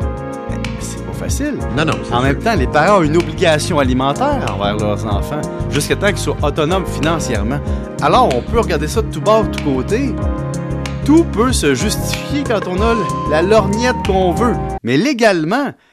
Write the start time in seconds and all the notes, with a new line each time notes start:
Already playing: G#3 A#3 C#4 G#4 C#5
0.00 A#1 C#4 F4 G#4, kick, shaker
0.04 C5
0.17 low conga, shaker
0.33 shaker
0.49 A#1, shaker
0.65 finger snap, low conga, shaker
0.81 A#1, shaker
0.97 shaker
1.13 low conga, shaker
1.28 A#1, kick, shaker
1.45 shaker
1.58 A#3 C#4 F4 G#4, kick, low conga, shaker
1.62 C#5
1.73 A#1 A#3 C#4 F4
1.77 G#4 C5, shaker
1.92 finger snap, shaker
2.09 A#1, low conga, shaker
2.24 kick, shaker
2.41 shaker
2.53 G#1 G#3 C4 D#4 F4, kick, shaker
2.58 F4 A#4
2.72 low conga, shaker
2.88 closed hi-hat, high conga, shaker
3.04 G#1, shaker
3.20 finger snap, low conga, shaker
3.36 G#1, shaker
3.52 closed hi-hat, shaker
3.68 high conga, low conga, shaker
3.84 G#1, kick, shaker
4.01 shaker
4.12 G#3 C4 D#4, closed hi-hat, low conga
4.16 F4 C5, shaker
4.32 G#1, shaker
4.47 finger snap, shaker
4.64 G#1, high conga, low conga
4.79 closed hi-hat, low conga, shaker
4.96 shaker
5.08 G#1 G#3 C4 D#4 G4, kick, low conga
5.12 F4 A#4, shaker
5.28 shaker
5.43 closed hi-hat, high conga, shaker
5.59 G#1, low conga, shaker
5.75 finger snap, shaker
5.91 G#1, shaker
6.07 closed hi-hat, low conga, shaker
6.23 high conga, shaker
6.39 G#1, kick, shaker
6.56 low conga, shaker
6.69 G#3 C4 D#4 F4 A#4, kick, closed hi-hat, shaker
6.87 G#1, shaker
7.01 G#3 C#4 D#4 F4 C5, finger snap, low conga, shaker
7.19 C#2, high conga, low conga
7.34 C#3 F3 D#4, kick, closed hi-hat, low conga, shaker
7.51 low conga, shaker
7.63 C#2 G#3 C#4 D#4, kick
7.67 F4 C5, shaker
7.83 shaker
7.99 closed hi-hat, high conga, low conga, shaker
8.15 C#2, shaker
8.31 finger snap, shaker
8.47 C#2, low conga, shaker
8.63 closed hi-hat, shaker
8.78 high conga, shaker
8.94 C#2, kick, low conga, shaker
9.11 shaker
9.22 G#3 C#4 D#4, closed hi-hat
9.27 F4 C#5, shaker
9.42 C#2, low conga, shaker
9.58 finger snap, shaker
9.74 C#2, high conga, low conga
9.89 C#4, closed hi-hat, low conga, shaker
10.06 shaker
10.18 G#3 C#4
10.22 C#2 D#4 F4 C5, kick, shaker
10.38 low conga, shaker
10.54 closed hi-hat, high conga, shaker
10.70 C#2, shaker
10.86 finger snap, low conga, shaker
11.02 C#2, shaker
11.17 closed hi-hat, shaker
11.34 high conga, low conga, shaker
11.49 C#2, kick, shaker
11.66 shaker
11.80 G#3 C#4 D#4 F4 C#5, kick, closed hi-hat, low conga, shaker
11.94 G#1 G#3 C#4 D#4
11.98 F4 C5, shaker
12.14 finger snap, shaker
12.30 high conga, low conga, shaker
12.45 cross-stick, closed hi-hat, low conga, shaker
12.62 cross-stick, shaker
12.74 D#2 F3 G3 C#4 D#4 C6, kick, crash, shaker
12.80 F4 C5
13.09 closed hi-hat, high conga, low conga, shaker
13.26 D#2, high bongo, shaker
13.35 C6
13.41 A#5, shaker
13.58 D#2, low conga
13.73 closed hi-hat, shaker
13.90 high conga, shaker
14.05 D#2 G5, finger snap, kick, low conga, shaker
14.22 high bongo
14.33 G3 C#4 D#4, closed hi-hat, low conga
14.37 F4 C#5, shaker
14.53 A#1, low conga, shaker
14.70 shaker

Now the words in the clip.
Eh, c'est pas facile. Non, non, En même temps, les parents ont une obligation alimentaire envers leurs enfants, jusqu'à temps qu'ils soient autonomes financièrement. Alors, on peut regarder ça de tout bord, de tout côté. Tout peut se justifier quand on a la lorgnette qu'on veut. Mais légalement,